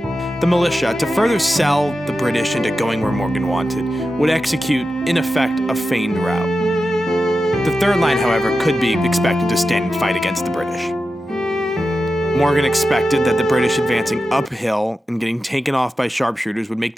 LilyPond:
<<
  \new Staff \with { instrumentName = "Cello" } { \time 6/8 \key c \major \tempo 4. = 42 e'4. d'4. | c'4 b8 c'4. | a'4. g'4. | f'4 e'8 f'8 r8 g'8 |
a'2. | }
  \new Staff \with { instrumentName = "Grand piano" } { \time 6/8 \key c \major c,8 g8 <c' e'>8 g,,8 g8 <b f'>8 | c,8 g8 e'8 c'8 e'8 g8 | f,8 a8 <c' f'>8 c,8 bes8 <c' e'>8 | f,8 a8 f'8 c'8 f'8 a8 |
e,8 g8 g'8 c'8 g'8 g8 | }
>>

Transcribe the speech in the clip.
The militia, to further sell the British into going where Morgan wanted, would execute, in effect, a feigned rout. The third line, however, could be expected to stand and fight against the British. Morgan expected that the British advancing uphill and getting taken off by sharpshooters would make